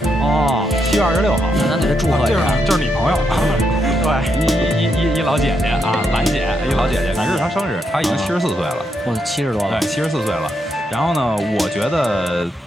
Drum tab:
CC |------------------------------------------------|------------------------------------------------|------------------------------------------------|------------------------------------------------|
HH |x-----------x-----x-x-x-x-----x-----x-----x-----|x-----x-----x-----x-----x-----------x-----o-----|x-----------x-----x-x-x-x-----x-----x-----x-----|x-----x-----x-----x--x--x-----------x-----o-----|
SD |------------------------o-----------------------|---------------r--------o-----------------------|------------------------o-----------------------|---------------r--r-----o-----------------------|

CC |x-----------------------------------------------|------------------------------------------------|------------------------------------------------|
HH |x-----x-----x-----x-----x-----x-----x-----x-----|x-----x-----x-----x-----x-----x-----x-----x-----|x-----x-----x-----x-----x-----x-----x-----x-----|
SD |------------------------o-----------------------|------------------------o-----------------------|------------------------o-----------------------|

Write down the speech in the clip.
哦，七月二十六号。那咱给他祝贺一下啊这是你。这是你朋友，对， 一一一一一老姐姐啊，兰姐，一老姐姐，明儿是他生日，他已经七十四岁了。我七十多了对，，七十四岁了。然后呢，我觉得，